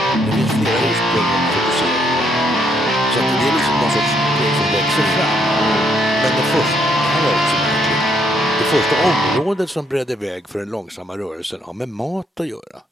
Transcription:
0.00 0.14 C3 medium
0.00 0.14 G3 medium
0.15 0.31 D2 medium
0.15 0.31 A2 medium
0.32 0.48 D2 medium
0.32 0.50 A2 medium
0.50 0.64 D2 medium
0.50 0.64 A2 medium
0.65 0.80 D2 loud
0.65 0.81 A2 loud
0.81 1.16 A#2 loud
0.81 1.16 F3 loud
0.81 1.16 A#3 loud
1.16 1.50 F2 medium
1.16 1.51 C3 medium
1.16 1.51 F3 loud
1.50 1.84 D2 loud
1.50 1.85 A2 loud
1.50 1.85 D3 loud
1.84 2.18 F2 medium
1.84 2.19 C3 loud
1.84 2.19 F3 loud
2.20 2.53 E2 medium
2.20 2.53 B2 medium
2.20 2.54 E3 medium
2.54 2.87 D2 medium
2.54 2.88 A2 medium
2.54 2.88 D3 loud
2.87 3.19 C3 medium
2.87 3.19 G3 medium
2.87 3.22 C4 loud
3.20 3.37 C3 medium
3.20 3.38 G3 loud
3.38 3.55 A2 medium
3.38 3.56 E3 medium
3.56 6.27 D2 medium
3.89 4.58 F4 medium
4.25 5.60 D3 medium
4.58 6.62 F4 medium
4.91 5.93 A3 medium
5.26 6.98 A2 medium
5.61 6.96 D3 medium
5.94 7.65 A3 medium
6.27 8.00 D2 medium
6.63 7.31 F4 medium
6.97 8.34 D3 medium
7.32 9.04 F4 medium
7.66 8.69 A3 medium
8.01 9.02 A2 medium
8.35 9.03 D3 medium
8.70 9.04 A3 medium
9.03 9.31 D2 medium
9.03 9.31 A2 medium
9.03 9.31 D3 medium

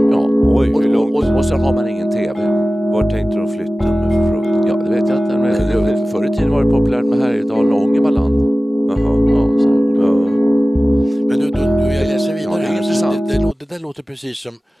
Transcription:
0.00 1.13 A3 loud
0.00 1.13 C#4 medium
0.00 1.13 G#4 medium
0.00 1.14 B4 loud
0.43 0.67 C#2 medium
1.21 1.70 E1 loud
1.21 2.26 G#3 medium
1.21 2.26 E4 medium
1.21 2.27 F#4 medium
1.21 2.27 D#5 loud
2.35 3.69 G#3 medium
2.35 3.69 E4 medium
2.35 3.69 F#4 medium
2.35 3.70 D#5 loud
3.01 3.25 G#1 medium
3.80 4.28 E1 loud
3.80 4.10 G#3 medium
3.80 4.10 E4 medium
3.80 4.10 F#4 medium
3.80 4.11 D#5 medium
4.11 4.41 G#3 medium
4.11 4.42 E4 medium
4.11 4.42 F#4 medium
4.11 4.43 D#5 loud
4.43 5.03 G#3 medium
4.43 5.04 E4 medium
4.43 5.04 F#4 medium
4.43 5.05 D#5 loud
5.08 6.28 G#3 loud
5.08 6.28 E4 medium
5.08 6.29 F#4 medium
5.08 6.29 D#5 loud
5.59 5.83 G#1 medium
6.37 6.86 A1 loud
6.37 7.42 A3 medium
6.37 7.42 C#4 medium
6.37 7.43 G#4 medium
6.37 7.43 B4 loud
7.53 8.86 A3 medium
7.53 8.86 C#4 medium
7.53 8.87 G#4 medium
7.53 8.87 B4 loud
8.17 8.41 C#2 medium
8.95 9.45 A1 loud
8.95 9.25 A3 medium
8.95 9.26 C#4 medium
8.95 9.26 G#4 medium
8.95 9.26 B4 loud
9.26 9.57 A3 medium
9.26 9.58 C#4 medium
9.26 9.58 G#4 medium
9.26 9.58 B4 loud
9.58 10.19 A3 medium
9.58 10.19 C#4 medium
9.58 10.20 G#4 medium
9.58 10.20 B4 loud
10.26 11.45 A3 medium
10.26 11.45 C#4 medium
10.26 11.46 G#4 medium
10.26 11.46 B4 loud
10.75 10.99 C#2 medium
11.53 12.03 E1 loud
11.53 12.58 G#3 medium
11.53 12.58 E4 medium
11.53 12.59 F#4 medium
11.53 12.59 D#5 loud
12.67 13.51 G#3 medium
12.67 13.51 E4 medium
12.67 13.51 F#4 medium
12.67 13.51 D#5 loud
13.33 13.51 G#1 medium

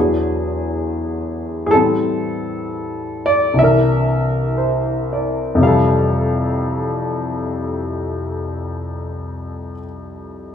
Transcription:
0.00 1.71 E2 soft
0.00 1.68 E3 soft
0.00 1.71 F#3 soft
0.00 1.72 D4 soft
0.00 1.65 G#4 soft
1.66 3.55 A2 soft
1.66 3.56 E3 soft
1.66 1.71 G#4 medium
1.71 3.58 G3 soft
1.71 1.76 A4 medium
1.75 3.59 C4 soft
1.75 3.60 A4 soft
3.26 3.58 D5 medium
3.54 5.58 C2 soft
3.54 5.56 C3 soft
3.59 5.60 E3 soft
3.59 5.62 D4 soft
3.59 5.24 E5 medium
3.64 5.63 A#4 medium
4.58 5.40 C5 soft
5.13 5.86 D5 soft
5.55 9.71 F2 medium
5.55 9.73 C3 soft
5.61 9.80 E3 soft
5.61 9.77 G3 soft
5.61 9.74 F5 medium
5.67 9.83 A4 medium

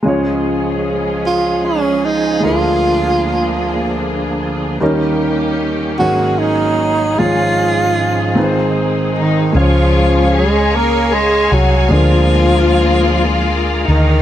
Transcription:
0.03 2.39 C#2 soft
0.03 2.39 C#3 soft
0.03 2.40 F3 soft
0.03 2.38 G#3 soft
0.03 2.40 G#3 soft
0.03 2.39 C#4 soft
0.03 2.40 C#4 soft
0.03 4.76 F4 soft
0.03 2.39 F4 soft
0.03 4.76 G#4 soft
0.03 4.76 G#4 medium
0.08 2.41 C#5 medium
1.26 1.67 F4 medium
1.65 2.06 C#4 medium
2.05 2.45 D#4 medium
2.40 4.77 D2 soft
2.40 4.77 D3 soft
2.40 4.78 D3 soft
2.40 4.75 G#3 soft
2.40 4.79 A#3 soft
2.40 4.76 D4 soft
2.40 4.78 D4 soft
2.40 4.02 F4 medium
2.40 4.77 F4 soft
2.44 4.79 D2 soft
2.44 4.79 F3 soft
2.44 7.15 A#3 soft
2.44 4.79 D4 soft
2.44 4.78 A#4 soft
4.80 5.96 D#2 medium
4.80 5.98 D#3 soft
4.80 5.96 D#3 medium
4.80 5.99 G3 soft
4.80 7.16 A#3 medium
4.80 7.16 C#4 soft
4.80 7.15 C#4 soft
4.80 5.99 C#4 soft
4.80 5.98 D#4 soft
4.80 6.00 D#4 soft
4.80 5.98 G4 soft
4.80 5.99 G4 medium
4.80 6.00 A#4 medium
5.99 7.15 G#1 soft
5.99 7.15 G#2 soft
5.99 7.17 F#3 soft
5.99 7.17 G#3 soft
5.99 7.18 C#4 soft
5.99 6.40 F#4 medium
5.99 7.17 F#4 soft
5.99 7.19 F#4 soft
5.99 9.52 G#4 medium
5.99 8.35 G#4 soft
5.99 7.19 A#4 soft
6.39 7.21 D#4 medium
7.16 8.33 G#1 soft
7.16 8.35 G#2 soft
7.16 8.33 G#2 soft
7.16 8.36 F3 soft
7.16 9.52 G#3 medium
7.16 9.52 G#3 soft
7.16 8.34 G#3 soft
7.16 8.35 C#4 soft
7.16 8.37 C#4 soft
7.16 8.35 F4 soft
7.16 8.77 F4 medium
7.16 8.37 F4 soft
7.21 8.38 C#5 soft
8.35 9.51 G#1 soft
8.35 9.51 G#2 medium
8.35 9.55 D#3 soft
8.35 9.51 G#3 medium
8.35 9.54 C4 medium
8.35 9.54 C4 soft
8.35 9.55 C4 soft
8.35 9.54 D#4 soft
8.35 9.55 D#4 soft
8.35 9.55 G#4 medium
8.35 8.43 B4 soft
8.44 9.59 C5 medium
9.16 9.59 D#3 medium
9.16 9.52 D#4 medium
9.53 11.48 C#2 medium
9.53 10.69 C#3 soft
9.53 11.86 G#3 soft
9.53 11.87 C#4 soft
9.53 11.89 G#4 medium
9.53 14.21 G#4 soft
9.53 11.89 C#5 soft
9.53 14.21 F5 soft
9.53 11.88 F5 soft
9.53 14.21 F5 soft
9.53 14.21 G#5 medium
9.57 10.38 F3 medium
9.57 10.70 G#3 medium
9.57 10.71 C#4 medium
9.57 10.31 F4 medium
9.57 11.89 C#5 medium
9.57 11.90 C#6 medium
10.34 10.77 G#3 medium
10.34 10.73 G#4 medium
10.72 11.15 A#3 medium
10.72 11.12 A#4 medium
11.12 11.55 G#3 medium
11.12 11.51 G#4 medium
11.52 11.88 C2 medium
11.52 11.92 F#3 medium
11.52 11.91 F#4 medium
11.89 13.84 D2 medium
11.89 13.05 D3 soft
11.89 13.57 F3 medium
11.89 14.21 G#3 soft
11.89 13.88 F4 medium
11.89 14.21 F4 soft
11.89 14.21 A#4 medium
11.89 14.21 D5 soft
11.89 14.21 D5 medium
11.89 14.21 A#5 medium
11.93 13.84 G#3 medium
11.93 13.84 A#3 medium
11.93 14.21 A#4 medium
11.93 14.21 D5 soft
13.86 14.21 D2 medium
13.86 14.21 D#3 medium
13.86 14.21 D#4 medium

